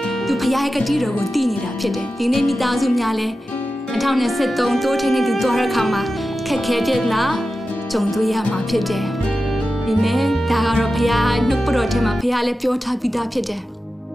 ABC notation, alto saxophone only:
X:1
M:4/4
L:1/8
Q:"Swing 16ths" 1/4=78
K:Cmix
V:1 name="Alto saxophone"
B2 z6 | z2 _D F G4 | E6 z E | G A B2 B A G F |]